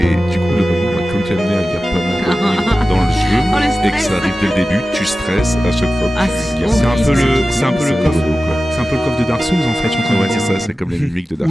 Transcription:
<<
  \new Staff \with { instrumentName = "Violin" } { \time 6/8 \key ees \minor \tempo 4. = 45 ces''4. ees''8 f''8 f''8 | ges''4. des''8 ees''8 des''8 | ees''4. d''8 f''8 d''8 | ees''4. f''4. | }
  \new Staff \with { instrumentName = "Steel-string acoustic guitar" } { \time 6/8 \key ees \minor r2. | r2. | r2. | <ees ees' ges' bes'>8 <ees' ges' bes'>8 <ees ees' ges' bes'>8 <ees ees' ges' bes'>8 <ees ees' ges' bes'>8 <ees' ges' bes'>8 | }
  \new Staff \with { instrumentName = "Grand piano" } { \time 6/8 \key ees \minor f8 aes'8 f'8 aes'8 ces'8 aes'8 | aes8 ees'8 ces''8 ees'8 ces''8 ees'8 | bes8 ges'8 bes'8 bes8 f'8 bes8 | ees8 bes'8 ges'8 bes'8 bes8 bes'8 | }
  \new Staff \with { instrumentName = "Tonewheel organ" } { \time 6/8 \key ees \minor << { ces''2.~ | ces''2. | r4. f'4. | bes'2. | } \\ { aes'2. | ges'2.~ | ges'4. d'4. | ges'2. | } >> }
  \new Staff \with { instrumentName = "Tonewheel organ" } { \time 6/8 \key ees \minor <f f'>2. | <aes ees'>2. | bes2. | <ees ees'>2. | }
  \new Staff \with { instrumentName = "Fretless electric bass" } { \clef bass \time 6/8 \key ees \minor f,2. | aes,,2. | bes,,4. bes,,4 r8 | ees,2. | }
>>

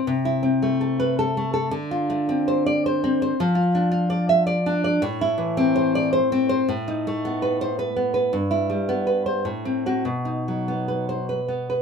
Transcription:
\new Staff \with { instrumentName = "Nylon-string guitar" } { \time 3/4 \key d \dorian \tempo 4 = 108 << { r4 \tuplet 3/2 { r4 b'8 } r4 | r4 \tuplet 3/2 { r4 d''8 } r4 | r4 \tuplet 3/2 { r4 e''8 } r4 | \key b \phrygian r4 \tuplet 3/2 { r4 d''8 } r4 |
r4 \tuplet 3/2 { r4 c''8 } r4 | r4 \tuplet 3/2 { r4 c''8 r4 fis'8 } | r4 \tuplet 3/2 { r4 c''8 } r4 | } \\ { \tuplet 3/2 { c8 e'8 c'8 a8 a'4 a'8 a8 a'8 } | \tuplet 3/2 { d8 f'8 a8 c'8 c''4 c''8 c'8 c''8 } | \tuplet 3/2 { f8 f'8 d'8 f'8 d''4 d''8 d'8 d''8 } | \tuplet 3/2 { a,8 e'8 e8 c'8 c''4 c''8 c'8 c''8 } |
\tuplet 3/2 { a,8 dis'8 a8 b8 b'4 b'8 b8 b'8 } | \tuplet 3/2 { g,8 e'8 g8 b8 b'4 a,8 c'8 c'8 } | \tuplet 3/2 { b,8 dis'8 fis8 b8 b'4 b'8 b8 b'8 } | } >> }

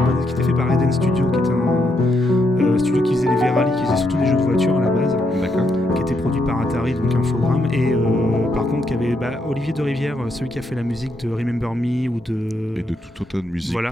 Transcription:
<<
  \new Staff \with { instrumentName = "Felt piano" } { \time 3/4 \key a \major \tempo 4 = 85 r2. | r2 a''16 fis''16 d''8 | r2. | r2. |
r2. | r2. | }
  \new Staff \with { instrumentName = "Felt piano" } { \clef bass \time 3/4 \key a \major e,8 b,8 e8 fis8 b8 e8 | b,8 fis8 d'8 fis'8 a'8 d'8 | fis,8 cis8 fis8 a8 cis'8 fis8 | e,8 cis8 e,8 b,8 e8 gis8 |
<a,, e, cis a e' gis'>2.~ | <a,, e, cis a e' gis'>2. | }
>>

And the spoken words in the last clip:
bonnes, qui était fait par Eden Studio, qui était un euh, studio qui faisait les V-Rally, qui faisait surtout des jeux de voiture à la base D'accord. qui était produit par Atari, donc Infogrames, et euh, par contre qui avait bah, Olivier de Rivière, euh, celui qui a fait la musique de Remember Me ou de. Et de tout autant de musique voilà.